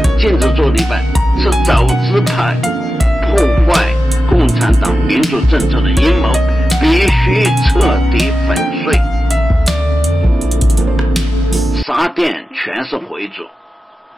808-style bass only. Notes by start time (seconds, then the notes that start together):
0.04 B1
1.15 B1
1.52 A#1
1.73 B2
3.01 A#1
3.58 A#1
4.32 A#2
4.69 A#1
5.43 A#1
5.97 B1
7.08 B2
7.65 B1
8.93 A#1
9.50 D2
10.04 F2
10.24 A#1
10.62 A1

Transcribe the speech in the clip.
禁止做礼拜，是走资派破坏共产党民主政策的阴谋，必须彻底粉碎。沙甸全是回族。